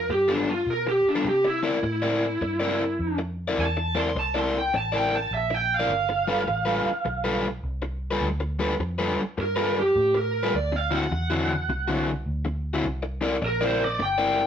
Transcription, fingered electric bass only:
0.09 0.66 G2 medium
0.66 1.02 B2 medium
1.04 muted fingered electric bass stroke soft
1.25 1.81 C3 medium
1.83 2.40 A2 medium
2.41 2.98 G2 medium
2.99 3.56 F2 medium
3.58 4.14 E2 medium
4.15 4.72 C2 medium
4.74 5.30 A1 medium
5.31 5.88 A#1 medium
5.88 6.45 G1 medium
6.47 6.82 A1 medium
6.85 muted fingered electric bass stroke soft
7.06 7.62 B1 medium
7.63 8.19 C2 medium
8.21 8.77 D2 medium
8.79 9.14 F2 medium
9.17 muted fingered electric bass stroke soft
9.37 9.93 G2 medium
9.96 10.51 A2 medium
10.54 11.09 D2 medium
11.11 11.67 E2 medium
11.68 12.25 C2 medium
12.26 12.82 D2 medium
12.84 13.40 C2 medium
13.42 13.98 A#1 medium
14.00 14.46 G1 medium

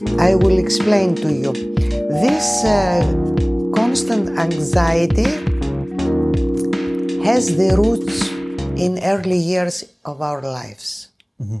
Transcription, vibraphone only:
0.00 2.94 G#3 medium
0.00 2.96 A#3 medium
0.05 2.97 D4 medium
0.05 2.99 F4 medium
0.11 3.01 A#4 medium
1.91 2.13 D5 medium
2.13 2.25 F#5 medium
2.25 2.61 G#5 medium
2.65 2.99 A#5 medium
2.94 5.90 F#3 medium
2.94 5.91 C#4 medium
3.00 5.93 D#4 medium
3.00 5.95 F4 medium
3.07 5.96 A#4 medium
5.92 8.87 F#3 medium
5.92 8.88 C#4 medium
5.98 8.88 D#4 medium
5.98 8.88 F4 medium
6.05 8.88 A#4 medium

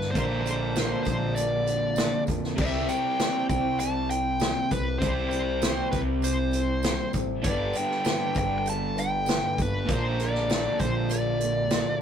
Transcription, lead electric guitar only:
0.00 0.11 B4 medium
0.11 0.40 C5 medium
0.41 1.02 C5 medium
1.03 1.36 C5 medium
1.35 2.23 D5 medium
2.61 2.91 E5 medium
2.89 3.46 G5 loud
3.50 3.79 G5 medium
3.80 4.10 A5 loud
4.10 4.73 G5 loud
4.71 4.99 B4 medium
4.99 5.28 C5 medium
5.29 5.88 C5 loud
5.91 6.00 B4 medium
6.24 7.11 C5 medium
7.44 7.76 D5 loud
7.77 8.37 G5 loud
8.38 8.57 G5 loud
8.58 8.66 G5 medium
8.70 8.99 A5 loud
9.00 9.61 G5 loud
9.62 9.91 B4 medium
9.92 10.22 C5 medium
10.23 10.78 D5 loud
10.80 11.08 C5 medium
11.10 11.97 D5 medium

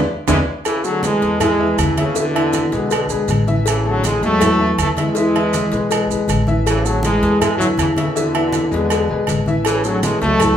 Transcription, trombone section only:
0.28 0.37 D3 loud
0.28 0.37 E3 loud
0.28 0.37 G#3 loud
0.66 0.84 C#3 medium
0.66 0.84 E3 loud
0.84 1.04 D3 medium
0.84 1.03 F#3 loud
1.04 1.41 E3 medium
1.04 1.40 G#3 loud
1.41 1.77 E3 medium
1.41 1.76 G#3 loud
1.80 1.97 C#3 medium
1.80 1.98 E3 loud
1.99 2.17 A2 medium
1.99 2.17 C#3 medium
2.18 2.69 B2 medium
2.18 2.70 D3 loud
2.75 3.26 B2 medium
2.75 3.26 D3 medium
3.68 3.84 C#3 medium
3.68 3.84 E3 medium
3.86 4.04 D3 medium
3.86 4.05 F#3 loud
4.05 4.22 E3 medium
4.05 4.22 G#3 loud
4.24 4.76 F#3 medium
4.24 4.75 A3 loud
4.80 4.89 E3 medium
4.80 4.88 A3 loud
4.98 6.25 E3 medium
4.98 6.25 G#3 loud
6.66 6.84 C#3 medium
6.66 6.83 E3 loud
6.85 7.04 D3 medium
6.85 7.03 F#3 loud
7.04 7.39 E3 medium
7.04 7.38 G#3 loud
7.41 7.59 E3 medium
7.41 7.58 G#3 loud
7.58 7.69 D3 medium
7.58 7.67 F#3 loud
7.78 7.88 C#3 medium
7.78 7.86 E3 loud
7.95 8.15 A2 medium
7.95 8.13 C#3 medium
8.14 8.72 B2 medium
8.14 8.70 D3 loud
8.71 9.25 B2 medium
8.71 9.24 D3 medium
9.66 9.83 C#3 medium
9.66 9.83 E3 loud
9.84 10.03 D3 medium
9.84 10.03 F#3 loud
10.03 10.21 E3 medium
10.03 10.20 G#3 loud
10.21 10.56 F#3 medium
10.21 10.56 A3 loud

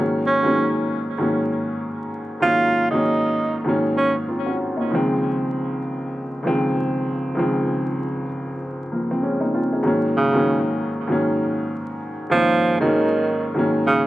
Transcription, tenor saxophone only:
0.27 0.73 C#4 medium
2.42 2.89 F4 loud
2.91 3.62 D#4 medium
3.97 4.14 C#4 medium
10.17 10.63 C#3 medium
12.32 12.79 F3 loud
12.81 13.52 D#3 medium
13.87 14.03 C#3 medium

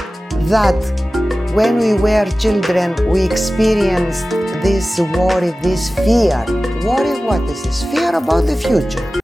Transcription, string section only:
0.00 0.61 F3 medium
0.00 0.61 D#4 medium
0.00 0.61 G#4 medium
0.64 3.28 C3 medium
0.64 3.28 G3 medium
0.64 5.93 D#4 medium
3.31 5.95 F3 medium
3.31 5.95 A4 medium
5.97 8.61 A#3 medium
5.97 8.61 C#4 medium
5.97 8.62 F4 medium
8.64 9.20 F3 medium
8.64 9.20 D#4 medium
8.64 9.20 G#4 medium

